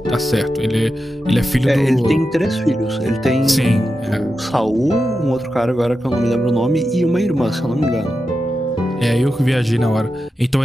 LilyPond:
\new Staff \with { instrumentName = "Nylon-string guitar" } { \time 6/8 \key d \major \tempo 4. = 49 << { <fis' a'>2~ <fis' a'>8 <g' b'>8 | \key g \major <a' c''>8. <b' d''>16 <c'' e''>16 <a' c''>16 <a' d''>4. | <c'' e''>4. <b' d''>4 r8 | r8 <c'' e''>16 <b' d''>16 <a' c''>8 <g' b'>4 <fis' a'>8 | } \\ { d4. <fis d'>4. | a,4. <fis c'>4. | b,4. <g b>4. | <c e b>4. <d fis c'>4. | } >> }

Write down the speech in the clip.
tá certo. Ele, é- ele é filho É, do. ele tem três filhos. Ele tem Sim, é. o Saul, um outro cara agora que eu não me lembro o nome, e uma irmã, se eu não me engano. É, eu que viajei na hora. Então